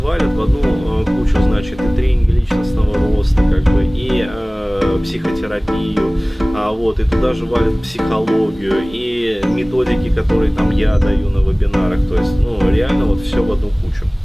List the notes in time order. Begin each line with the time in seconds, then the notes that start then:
0.20 B1 F#3 B3 D4 B4
0.63 A1 F#3 B3 D4 B4
1.06 B1 F#3 B3 D4 B4
1.35 B1 F#3 B3 D4 B4
1.78 F#3 B3 D4 B4
2.22 A1
2.50 B1 F#3 B3 D4 B4
2.94 C2 F#3 B3 D4 B4
3.37 B1 F#3 B3 D4 B4
3.66 B1 F#3 B3 D4 B4
4.09 F#3 B3 D4 B4
4.81 A1 G3 C4 E4 A4
5.24 G1 G3 C4 E4 A4
5.68 A1 G3 C4 E4 A4
5.97 A1 G3 C4 E4 A4
6.40 G3 C4 E4 A4
6.83 G1
7.12 A1 G3 C4 E4 A4
7.55 B1 G3 C4 E4 A4
7.98 A1 G3 C4 E4 A4
8.27 A1 G3 C4 E4 A4
8.71 G3 C4 E4 A4
9.43 B1 F#3 B3 D4 B4
9.86 A1 F#3 B3 D4 B4
10.29 B1 F#3 B3 D4 B4
10.58 B1 F#3 B3 D4 B4
11.01 F#3 B3 D4 B4
11.45 A1
11.74 B1 F#3 B3 D4 B4
12.17 C2 F#3 B3 D4 B4
12.60 B1 F#3 B3 D4 B4
12.89 B1 F#3 B3 D4 B4
13.32 F#3 B3 D4 B4